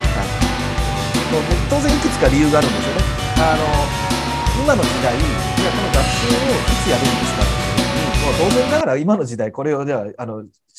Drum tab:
CC |--------|--------|--------|--------|
HH |xxxxxxxx|xxxxxxxx|xxxxxxxx|xxxxxxxx|
TB |--x---x-|--x---x-|--x---x-|--x---x-|
SD |--o---o-|--o---o-|--o---o-|--o---o-|
BD |o-o-o---|o-o-o---|o-o-o---|o---o---|

CC |x-------|--------|
HH |-xxxxxxx|xxxxxxxx|
TB |--x---x-|--x---x-|
SD |--o---o-|--o---o-|
BD |o---o---|o---o---|